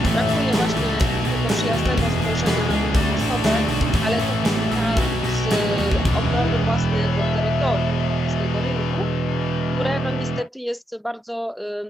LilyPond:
<<
  \new Staff \with { instrumentName = "Electric slide guitar" } { \time 4/4 \key e \major \tempo 4 = 114 r1 | r1 | r1 | r8 e'16 gis'16 b'8 cis''8 e''2~ |
e''1 | }
  \new Staff \with { instrumentName = "Distorted electric guitar" } { \time 4/4 \key e \major <a, e a cis' e'>8 <a, e a cis' e'>8 <a, e a cis' e'>8 <a, e a cis' e'>8 <b, fis b dis' fis'>8 <b, fis b dis' fis'>8 <b, fis b dis' fis'>8 <b, fis b dis' fis'>8 | <e, b, e gis b gis'>8 <e, b, e gis b gis'>8 <e, b, e gis b gis'>8 <e, b, e gis b gis'>8 <d a d' fis'>8 <d a d' fis'>8 <d a d' fis'>8 <d a d' fis'>8 | <a, e a cis' e'>8 <a, e a cis' e'>8 <a, e a cis' e'>8 <a, e a cis' e'>8 <b, fis b dis' fis'>8 <b, fis b dis' fis'>8 <b, fis b dis' fis'>8 <b, fis b dis' fis'>8 | <e, b, e gis b e'>1~ |
<e, b, e gis b e'>1 | }
  \new Staff \with { instrumentName = "Twelve-string acoustic guitar" } { \time 4/4 \key e \major <a, e a cis' e'>8 <e a cis' e'>8 <a, cis' e'>8 <e a>16 <a cis' e'>16 <b, fis b dis' fis'>16 <dis' fis'>16 r8 b16 <dis' fis'>16 <fis dis' fis'>8 | <e, b, e gis b gis'>8 <e gis b gis'>8 <e, b, e gis b gis'>8 <e gis b>16 <gis b gis'>16 <d a>16 <a d' fis'>16 <d fis'>8 <d a d' fis'>16 <a fis'>16 <a fis'>8 | <a, e a cis' a'>8 e8 <a, e a>8 <e cis'>16 a16 fis16 b16 r8 <b, fis dis' fis'>16 b16 <fis dis' fis'>8 | <e b e' gis'>1~ |
<e b e' gis'>1 | }
  \new Staff \with { instrumentName = "Overdriven electric guitar" } { \clef bass \time 4/4 \key e \major <a, e a>8 <a, e a>8 <a, e a>8 <a, e a>8 <b, fis b>8 <b, fis b>8 <b, fis b>8 <b, fis b>8 | <e, b, e>8 <e, b, e>8 <e, b, e>8 <e, b, e>8 <d a d'>8 <d a d'>8 <d a d'>8 <d a d'>8 | <a, e a>8 <a, e a>8 <a, e a>8 <a, e a>8 <b, fis b>8 <b, fis b>8 <b, fis b>8 <b, fis b>8 | <e, b, e>1~ |
<e, b, e>1 | }
  \new Staff \with { instrumentName = "Picked electric bass" } { \clef bass \time 4/4 \key e \major a,,8 a,,8 a,,8 cis,8 b,,8 b,,8 a,,8 dis,8 | e,,8 e,,8 e,,8 cis,8 d,8 a,,8 d,8 b,,8 | a,,8 a,,8 a,,8 ais,,8 b,,8 b,,8 a,,8 dis,8 | e,,1~ |
e,,1 | }
  \new DrumStaff \with { instrumentName = "Drums" } \drummode { \time 4/4 <hho bd>8 hho8 <hho sn>8 hho8 <hho bd>8 hho8 <hho sn>8 hho16 bd16 | <hho bd>8 hho8 <hho sn>8 hho8 <hho bd>8 hho8 <hho sn>8 hho16 bd16 | <hho bd>8 hho8 <hho sn>8 hho8 <hho bd>8 hho8 <hho sn>8 hho16 bd16 | <cymc bd tomfh>4 r4 r4 r4 |
r4 r4 r4 r4 | }
>>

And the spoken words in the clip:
Brakuje właśnie takiego przyjaznego spojrzenia na drugą osobę, ale to wynika z obrony własnego terytorium, własnego rynku, które no niestety jest bardzo